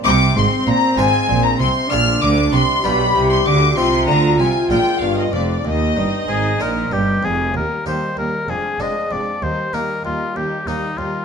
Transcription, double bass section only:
0.04 C2
0.35 G#1
0.66 A#1
0.97 G#1
1.28 A#1
1.59 C2
1.90 A#1
2.21 D2
2.52 C2
2.84 B1
3.14 C2
3.46 D2
3.77 C2
4.08 D2
4.39 C2
4.70 A#1
5.01 G1
5.33 F1
5.65 D#2
5.97 G1
6.28 G#1
6.60 A#1
6.92 G1
7.23 F1
7.55 D#2
7.86 D#2
8.17 D#2
8.49 F1
8.80 F1
9.11 F1
9.43 D#2
9.74 D#2
10.05 D#2
10.36 D#2
10.67 D#2
10.98 D#2

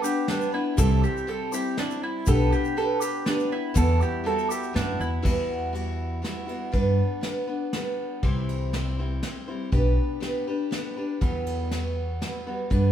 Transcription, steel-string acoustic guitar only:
0.02 B3 D4 B4
0.28 G3 B3 D4 B4
0.52 B3 D4 B4
0.77 C3 E3 G3 C4 E4 C5
1.27 G3 C4 E4 C5
1.52 G3 C4 E4 C5
1.78 G3 C4 E4 C5
2.26 B3 D4 G4 B4
2.77 B3 D4 G4 B4
3.26 B3 D4 G4 B4
3.74 E2 E3 G3 B3 E4 F#4
4.24 G3 B3 E4 F#4
4.73 G3 B3 E4 F#4
5.22 E2 E3 G3 B3 E4 F#4
5.73 G3 B3 E4 F#4
6.22 G3 B3 E4 F#4
6.47 G3 B3 E4 F#4
6.72 G3 B3 D4 B4
7.21 G3 B3 D4 B4
7.47 B3 D4 B4
7.74 G3 B3 D4 B4
8.23 C3 E3 G3 C4 E4 C5
8.73 G3 C4 E4 C5
8.99 G3 C4 E4 C5
9.24 G3 C4 E4 C5
9.48 G3 C4 E4 C5
9.72 B3 D4 G4 B4
10.20 B3 D4 G4 B4
10.47 D4 G4 B4
10.71 B3 D4 G4 B4
10.97 D4 G4 B4
11.21 E2 E3 F#3 G3 B3 B4
11.71 F#3 G3 B3 B4
12.21 F#3 G3 B3 B4
12.47 F#3 G3 B3 B4
12.70 G3 B3 D4 B4

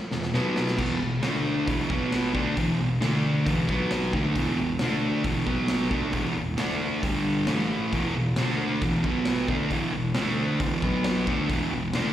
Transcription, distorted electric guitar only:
0.12 E2 B2
0.34 B2 F#3 B3
0.77 E2 B2 E3
0.99 E2 B2
1.21 D3 A3 D4
1.66 E2 B2 E3
1.89 B2 F#3 B3
2.33 D3 A3 D4
2.55 E2 B2 E3
2.80 E2 B2
3.00 D3 A3 D4
3.46 E2 B2 E3
3.69 B2 F#3 B3
4.14 D3 A3 D4
4.36 E2 B2 E3
4.59 E2 B2
4.81 D3 A3 D4
5.24 E2 B2 E3
5.46 B2 F#3 B3
5.91 D3 A3 D4
6.12 E2 B2 E3
6.34 E2 B2
6.57 D3 A3 D4
7.03 G2 D3 G3
7.47 A2 E3 A3
7.93 E2 B2 E3
8.15 E2 B2
8.37 D3 A3 D4
8.82 E2 B2 E3
9.04 B2 F#3 B3
9.48 D3 A3 D4
9.71 E2 B2 E3
9.93 E2 B2
10.15 D3 A3 D4
10.60 E2 B2 E3
10.82 B2 F#3 B3
11.27 D3 A3 D4
11.49 E2 B2 E3
11.73 E2 B2
11.95 D3 A3 D4

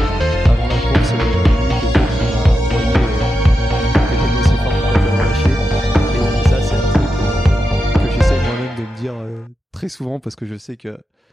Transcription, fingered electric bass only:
0.08 F1
0.20 D#2
0.33 F1
0.45 A#1
0.58 A#1
0.70 A#1
0.83 A#1
0.95 A#2
1.08 A#2
1.20 A#1
1.33 F2
1.45 A#1
1.58 A#1
1.70 A#1
1.83 A#1
1.95 A#1
2.08 A#1
2.21 A#1
2.33 A#1
2.45 A#1
2.58 A#1
2.71 A#1
2.83 A#1
2.95 A#1
3.08 A#1
3.21 A#1
3.33 G#1
3.46 A#1
3.58 A#1
3.70 A#1
3.83 A#1
3.96 A#1
4.08 A#1
4.21 G#1
4.33 A#1
4.46 G1
4.58 G1
4.70 G1
4.83 G1
4.96 G2
5.08 G2
5.20 G1
5.33 D2
5.45 G1
5.58 G1
5.71 G1
5.83 G1
5.96 G1
6.08 G1
6.21 G1
6.33 G1
6.46 G1
6.58 G1
6.71 G1
6.83 G1
6.96 G1
7.08 G1
7.20 G1
7.33 F1
7.46 G1
7.58 G1
7.70 G1
7.83 G1
7.95 G1
8.08 G1
8.21 F1

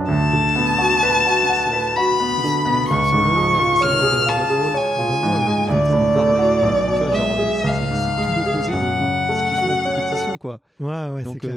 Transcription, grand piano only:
Already playing: F#2 D4 F#4 B4 D5
0.08 D2
0.33 D3
0.56 B3
0.78 F#4
1.03 B4
1.26 F#4
1.50 F#5
1.73 B4
1.97 F#4
2.20 B3
2.44 D3
2.65 B3
2.91 C#2
3.12 G#2
3.36 G#3
3.58 F4
3.81 C#5
4.03 G#4
4.26 F5
4.49 G#4
4.74 C#5
4.99 F4
5.23 G#2
5.47 G#3
5.69 D2
5.93 A2
6.16 A3
6.39 F#4
6.63 B1
6.88 B2
7.12 G#3
7.38 G#4
7.64 C#2
7.91 G#2
8.17 G#3
8.46 G#4
8.73 F#2
9.00 C#3
9.29 A3
9.58 F#4
9.85 C#5
10.12 A4

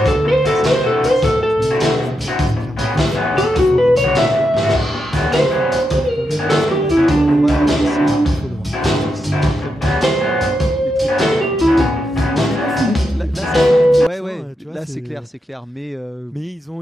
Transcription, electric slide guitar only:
0.08 A4
0.28 C5
0.47 A4
0.66 C5
0.86 A4
1.05 C5
1.24 A4
1.43 A4
3.38 A4
3.59 F#4
3.78 B4
3.97 C#5
4.18 E5
5.34 C5
6.10 A#4
6.50 A4
6.71 G4
6.91 E4
7.11 D4
10.04 C5
11.22 A4
11.41 G4
11.61 E4
11.80 C#4
13.55 B4

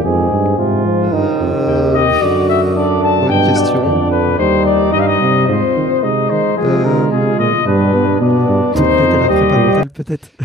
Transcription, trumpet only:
1.67 G5
1.95 D#5
2.22 D5
2.49 E5
2.77 D5
3.03 A5
3.30 G5
3.57 D5
3.83 D5
4.12 B4
4.38 C5
4.66 D5
4.92 D#5
5.00 F5
5.08 D#5
5.48 C5
6.03 D#5
6.30 C5
6.57 G#4
6.85 A#4
7.12 G#4
7.39 D#5
7.67 B4
8.21 D5
8.75 C5
9.29 D#5

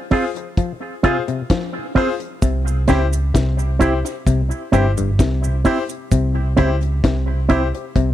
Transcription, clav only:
0.58 F3
1.04 C3
1.28 C3
1.50 F3
2.42 C3
2.88 C#3
3.34 C3
4.27 C3
4.73 G2
4.98 G2
5.19 C3
6.12 C3
6.57 C#3
7.04 C3
7.96 C3

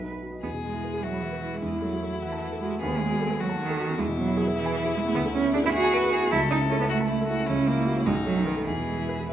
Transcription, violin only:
0.43 G#4
1.03 F#4
1.62 E4
2.81 G#4
3.40 F#4
3.99 E4
5.73 G#4
5.93 B4
6.12 G#4
6.32 A4
6.89 F#4
7.09 E4
7.27 F#4
7.47 E4
8.06 D#4
8.67 G#4
9.29 B4

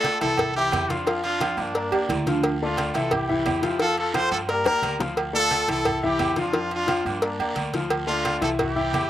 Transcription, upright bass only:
0.22 C2
0.72 F2
1.57 G2
1.92 E2
2.10 D2
2.95 C2
3.47 F2
4.32 G2
4.65 E2
4.82 D2
5.68 C2
6.20 F2
7.05 G2
7.39 E2
7.56 D2
8.42 C2
8.93 F2

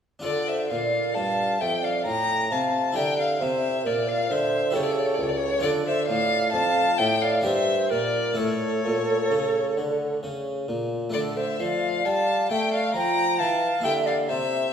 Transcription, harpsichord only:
0.19 D4 F4 A4
0.24 D3
0.71 A#2
1.17 G2
1.62 F2
2.07 A2
2.52 C3
2.92 E4 G4 A#4
2.97 D3
3.41 C3
3.86 A#2
4.31 D3
4.71 E4 G4 A4
4.76 C#3
5.19 C#2
5.59 D4 F4 A4
5.64 D3
6.09 A2
6.54 F2
7.00 A2
7.41 D4 G4 A#4
7.46 G2
7.92 A#2
8.34 A3 E4 A4
8.38 A2
8.86 A#2
9.31 C#3
9.77 D3
10.23 C#3
10.68 A#2
11.10 A3 D4 A4
11.14 D3
11.60 F3
12.06 G3
12.50 A3
12.94 F3
13.41 E3
13.80 A#3 E4 G4
13.85 D3
14.30 C3

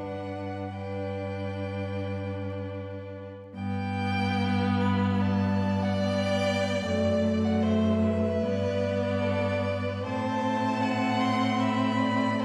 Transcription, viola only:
Already playing: D4
0.75 D4
3.56 B3
6.02 B3
6.85 A3
8.43 B3
10.05 C4
12.39 C4

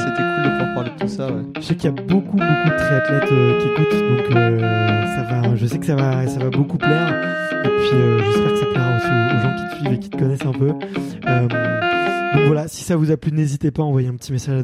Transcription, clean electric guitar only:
Already playing: F3
0.18 F3
0.45 D#3
0.60 F3
0.87 D#3
1.01 G3
1.29 F3
1.56 D#3
1.70 F3
1.98 G3
2.11 F3
2.39 F3
2.67 D#3
2.81 F3
3.09 D#3
3.22 G3
3.50 F3
3.77 D#3
3.91 F3
4.19 G3
4.32 F3
4.60 F3
4.89 D#3
5.03 F3
5.30 D#3
5.44 G3
5.71 F3
5.99 D#3
6.13 F3
6.41 G3
6.54 F3
6.81 F3
7.09 D#3
7.23 F3
7.52 D#3
7.65 G3
7.92 F3
8.20 muted clean electric guitar stroke
8.35 F3
8.62 G3
8.76 F3
9.03 F3
9.31 D#3
9.45 F3
9.72 D#3
9.86 G3
10.13 F3
10.41 D#3
10.54 C#3
10.82 G3
10.96 F3
11.23 muted clean electric guitar stroke
11.51 D#3
11.65 F3
11.93 D#3
12.06 G3
12.34 F3

